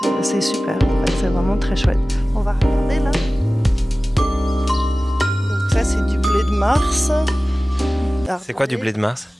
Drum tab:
HH |x---x---x-------x-------x---xxxx|x---x---x---x---x---x---x---x---|
SD |--------o---------------o-------|--------r---------------r-------|
BD |------o-------o-----o-------o---|o-----------o-------o-----------|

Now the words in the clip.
c'est super en fait. C'est vraiment très chouette. On va regarder là. Donc ça, c'est du blé de Mars. C'est quoi du blé de Mars?